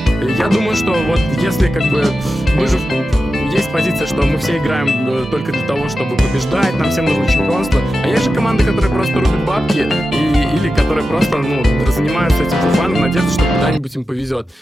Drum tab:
CC |-------|-------|-------|-------|
HH |xxxxxxx|xxxxxxx|xxxxxxx|-------|
SD |--oo-oo|--o----|--o---o|-------|
BD |o----o-|o---oo-|o----o-|-------|

CC |x------|-------|-------|-------|
HH |-xxxxxx|xxxxxxx|xxxxxxx|xxxxxxx|
SD |--ooooo|--o--o-|--oo--o|-oo----|
BD |o----o-|o---oo-|o----o-|o---oo-|

CC |-------|
HH |xxxxxxx|
SD |-oo----|
BD |o----o-|